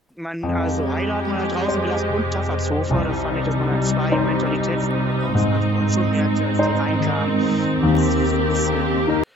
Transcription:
0.43 F2 G#3 G4
0.85 C5
1.26 G#3
1.67 G4 C5
2.09 C3
2.50 C5
2.90 C2 C3 G3 D#4
3.30 C5
3.70 G3
4.11 D#4 C5
4.53 C4
4.93 C5
5.33 G#2 C4
5.75 C5
6.16 G#3
6.57 D#4 C5
6.99 D#3
7.41 C5
7.82 D#2 D#3 G4
8.24 A#4
8.66 D#4
9.08 A#3 D#4 A#4

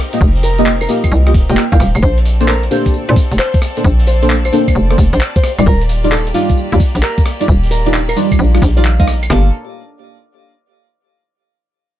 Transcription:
Already playing: C4 D#4 G4 A#4
0.13 A#3 F4 G4 D#5, closed hi-hat, tambourine
0.20 F1, kick, tambourine
0.36 open hi-hat
0.43 A#4, open hi-hat, tambourine
0.58 A#3 F4 G4 D#5, closed hi-hat, tambourine
0.66 clap, tambourine
0.81 A#4, closed hi-hat, tambourine, claves
0.89 A#3 F4 G4 D#5, open hi-hat, tambourine
1.04 kick, closed hi-hat, tambourine, claves
1.12 C2, tambourine
1.27 A#3 F4 G4 D#5, cross-stick, closed hi-hat
1.34 D#1, kick, open hi-hat, tambourine
1.49 F1 A#3 F4 G4 D#5 G5, closed hi-hat, tambourine
1.57 clap, tambourine
1.72 C2 A#3 F4 G4 F5 G5, kick, closed hi-hat, tambourine
1.80 D#1, cross-stick, open hi-hat, tambourine
1.95 F1, closed hi-hat, tambourine, claves
2.02 A#1 C4 F4 A4 C5 D5, kick, tambourine
2.18 closed hi-hat
2.25 open hi-hat, tambourine
2.40 A#3 D4 A4 C5, closed hi-hat, tambourine
2.48 A#4, clap, tambourine
2.63 closed hi-hat
2.71 A#3 D4 G4 A4 C5, open hi-hat, tambourine
2.86 kick, closed hi-hat, tambourine
2.94 tambourine
3.09 A#2 A#3 D4 A4 C5, closed hi-hat
3.16 kick, open hi-hat, tambourine
3.32 F1, closed hi-hat, tambourine
3.39 C5, clap, tambourine
3.54 kick, closed hi-hat, tambourine
3.62 cross-stick, open hi-hat, tambourine
3.77 A#3 D4 A4 C5, closed hi-hat, tambourine
3.85 A#1, kick, tambourine
4.00 open hi-hat
4.07 C5, open hi-hat, tambourine
4.22 A#3 D4 A4 C5, closed hi-hat, tambourine
4.30 clap, tambourine
4.45 C5, closed hi-hat, tambourine, claves
4.52 A#3 D4 A4 C5, open hi-hat, tambourine
4.68 kick, closed hi-hat, tambourine, claves
4.75 F1, tambourine
4.90 A#3 D4 A4 C5, cross-stick, closed hi-hat
4.98 F1, kick, open hi-hat, tambourine
5.13 A#1 C5, closed hi-hat, tambourine
5.21 clap, tambourine
5.36 C5, kick, closed hi-hat, tambourine
5.44 A#3 G4, cross-stick, open hi-hat, tambourine
5.58 D#1 G3 D#4 F4 D5, closed hi-hat, tambourine, claves
5.66 D#1 A#4, kick, tambourine
5.82 closed hi-hat
5.89 open hi-hat, tambourine
6.04 G3 D#4 F4 D5, closed hi-hat, tambourine
6.12 A4, clap, tambourine
6.27 closed hi-hat
6.34 G3 D#4 F4 D5, open hi-hat, tambourine
6.50 kick, closed hi-hat, tambourine
6.57 tambourine
6.72 D#2 G3 D#4 F4 D5, closed hi-hat
6.80 kick, open hi-hat, tambourine
6.95 A#1, closed hi-hat, tambourine
7.03 A#4, clap, tambourine
7.18 kick, closed hi-hat, tambourine
7.26 cross-stick, open hi-hat, tambourine
7.40 G3 D#4 F4 D5, closed hi-hat, tambourine
7.48 D#1, kick, tambourine
7.64 open hi-hat, tambourine
7.71 A#4, open hi-hat, tambourine
7.86 G3 D#4 F4 D5, closed hi-hat, tambourine
7.94 clap, tambourine
8.09 A#4, closed hi-hat, tambourine, claves
8.16 G3 D#4 F4 D5, open hi-hat, tambourine
8.32 kick, closed hi-hat, tambourine, claves
8.39 A#1, tambourine
8.54 G3 D#4 F4 D5, cross-stick, closed hi-hat, tambourine
8.62 A#1, kick, open hi-hat, tambourine
8.77 G3 D#4 F4 D5 F5, closed hi-hat, tambourine
8.85 clap, tambourine
8.99 G3 D#4 F4 D#5 F5, kick, closed hi-hat, tambourine
9.08 cross-stick, open hi-hat, tambourine
9.23 closed hi-hat, tambourine, claves
9.30 G1 A#3 D4 F4 G4 A4 D5 F5, snare, open hi-hat

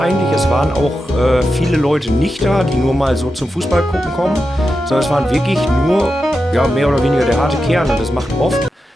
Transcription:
0.00 C#3 C#4
0.10 G#2 D#3 G#3 C#4 F#4, ride
0.31 snare
0.43 E2, snare, ride
0.63 kick, ride
0.75 D#2 E3 A#3 D#4 G#4, hi-hat pedal, ride
1.08 C#2 E3 A#3 D#4 G#4, ride
1.40 B1 F#3 B3 E4 A#4, hi-hat pedal, ride
1.63 snare
1.74 G#1, ride
2.07 C#2 C#3 F#3 B3 E4, ride
2.28 muted upright bass stroke
2.39 B1 E3 A3 D4 G4, hi-hat pedal, ride
2.61 D#3 G#3 C#4 F#4, ride
2.72 C#2, ride
2.94 muted upright bass stroke, kick
3.06 D#2 C#3 F#3 B3 D#4, ride
3.38 F#2, hi-hat pedal, ride
3.60 C#3 F#3 B3 D#4, snare
3.70 F2 G#4, snare, ride
3.92 F#4, kick
4.03 D#2 F4, ride
4.25 D#3 G#3 C#4 D#4 F4
4.35 C#2 C#4, hi-hat pedal, ride
4.57 F3 A#3 D#4 F#4, kick
4.68 D#2 F4, ride
4.90 F3 A#3 D#4 F#4
5.02 A#1 C#4, ride
5.23 B3, kick
5.34 B1 C#4, hi-hat pedal, ride
5.55 A#3 D#4 F4 F#4, snare, ride
5.67 C#2 F4, ride
5.88 D#4, muted upright bass stroke
6.00 D#2 C#4, ride
6.23 D#4
6.32 F2 B3, hi-hat pedal, ride
6.53 A#3, ride
6.64 G#2 D#3 G#3 C#4 F4, ride
6.70 G#3
6.86 A#3, kick
6.97 C#2 F#3 B3 F4 A#4, ride
7.19 A#3, snare
7.30 D#2 D#3 G#3 B3 C#4 D#4, hi-hat pedal, ride
7.46 C#4
7.53 snare, ride
7.58 A#3
7.63 B1, ride
7.68 G#3
7.74 G#1
7.85 F#1, snare, ride
7.89 C#4
7.95 C#2 F#3 B3 F4 A#4, ride
8.19 snare
8.28 A#1 D#3 G#3 C#4 F#4, ride
8.51 C#5, snare
8.61 B1 B4, hi-hat pedal, ride

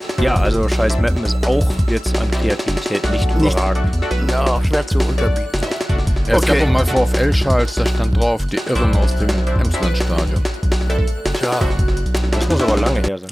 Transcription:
Already playing: E6
0.00 snare, closed hi-hat
0.09 snare, closed hi-hat
0.18 F#1 C4 D4 E4 F#4, kick, closed hi-hat
0.27 snare
0.36 kick, closed hi-hat
0.45 snare
0.54 closed hi-hat
0.63 B1, closed hi-hat
0.72 snare, closed hi-hat
0.81 snare
0.90 C4 D4 E4, closed hi-hat
0.99 kick
1.07 E2, closed hi-hat
1.16 snare
1.25 B1, snare, closed hi-hat
1.43 snare, closed hi-hat
1.52 closed hi-hat
1.61 kick, closed hi-hat
1.70 B1, snare
1.79 kick, closed hi-hat
1.88 snare
1.97 closed hi-hat
2.06 B1, snare
2.15 snare, open hi-hat
2.24 snare
2.32 C4 D4 E4, snare, closed hi-hat
2.42 snare
2.50 snare, closed hi-hat
2.59 snare, closed hi-hat
2.68 F#1, snare, closed hi-hat
2.77 snare, closed hi-hat
2.86 snare, closed hi-hat
2.95 snare, closed hi-hat
3.04 B1 A3 D4 F#4, snare, open hi-hat
3.13 snare
3.22 F#6, kick, closed hi-hat
3.31 snare
3.40 closed hi-hat
3.49 B1, closed hi-hat
3.57 snare, closed hi-hat
3.66 snare
3.75 A3 D4 F#4, closed hi-hat
3.84 kick
3.93 E2, closed hi-hat
4.02 A3 D4 F#4, snare
4.11 B1 B4, snare, closed hi-hat
4.29 snare, closed hi-hat
4.38 closed hi-hat
4.47 snare, closed hi-hat
4.55 B1, closed hi-hat
4.64 kick, closed hi-hat
4.73 snare, closed hi-hat
4.82 closed hi-hat
4.91 B1, kick, closed hi-hat
5.00 snare, open hi-hat
5.09 snare
5.18 A3 D4 F#4 D5, closed hi-hat
5.27 kick
5.36 closed hi-hat
5.53 F#1, snare, closed hi-hat
5.63 E5, snare, closed hi-hat
5.71 snare, closed hi-hat
5.81 snare, closed hi-hat
5.89 F#1 A3 D4 F#4, kick, closed hi-hat
5.98 snare
6.07 kick, closed hi-hat
6.16 snare
6.25 closed hi-hat
6.34 B1, closed hi-hat
6.43 snare, closed hi-hat
6.52 snare
6.61 A3 D4 F#4, closed hi-hat
6.70 kick
6.78 E2, closed hi-hat
6.88 A3 D4 F#4, snare
6.96 B1, snare, closed hi-hat
7.14 snare, closed hi-hat
7.24 closed hi-hat
7.32 kick, closed hi-hat
7.41 B1, snare
7.50 kick, closed hi-hat
7.59 snare
7.68 closed hi-hat
7.77 B1, snare
7.86 snare, open hi-hat
7.95 snare
8.04 closed hi-hat
8.13 kick
8.22 closed hi-hat
8.39 F#1, closed hi-hat
8.49 closed hi-hat
8.57 snare, closed hi-hat
8.66 snare
8.75 B1 C4 D4 E4, closed hi-hat
8.84 kick
8.93 kick, closed hi-hat
9.02 snare
9.11 closed hi-hat
9.20 B1, closed hi-hat
9.29 snare, closed hi-hat
9.38 snare
9.47 C4 D4 E4, closed hi-hat
9.56 kick
9.64 E2, closed hi-hat
9.74 C4 D4 E4, snare
9.82 B1 B4, snare, closed hi-hat
10.00 snare, closed hi-hat
10.10 closed hi-hat
10.18 snare, closed hi-hat
10.27 B1, closed hi-hat
10.36 kick, closed hi-hat
10.45 snare, closed hi-hat
10.54 closed hi-hat
10.63 B1, kick, closed hi-hat
10.72 snare, open hi-hat
10.81 snare
10.90 C4 D4 E4 A4, closed hi-hat
10.98 A4, kick
11.08 closed hi-hat
11.25 F#1, snare, closed hi-hat
11.35 snare, closed hi-hat
11.43 snare, closed hi-hat
11.52 snare, closed hi-hat
11.61 F#1 C4 D4 E4 F#4, kick, closed hi-hat
11.70 snare
11.79 kick, closed hi-hat
11.88 snare
11.97 closed hi-hat
12.05 B1, closed hi-hat
12.15 snare, closed hi-hat
12.24 snare
12.33 C4 D4 E4, snare, closed hi-hat
12.42 snare, closed hi-hat
12.50 E2, snare, closed hi-hat
12.59 C4 D4 E4, snare, closed hi-hat
12.68 B1, snare, closed hi-hat
12.77 snare, closed hi-hat
12.86 snare, closed hi-hat
12.95 closed hi-hat
13.04 snare, closed hi-hat

